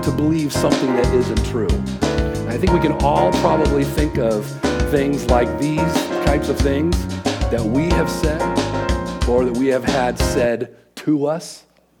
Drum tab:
HH |x-xxx-xxx-xxxxxx|xxxxx-xxx-xxxxxx|xxxxx-xxx-xxxxxx|x-xxx-xxxxxxx-xx|
SD |----o--o---oo---|----o--o----o---|----oo-o---oo---|----oo-o----o---|
BD |------o-o-o--o--|o-o---o-o----o--|o-----o-o-o--o--|o-o---o-o-----o-|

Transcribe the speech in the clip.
to believe something that isn't true. I think we can all probably think of things like these types of things that we have said or that we have had said to us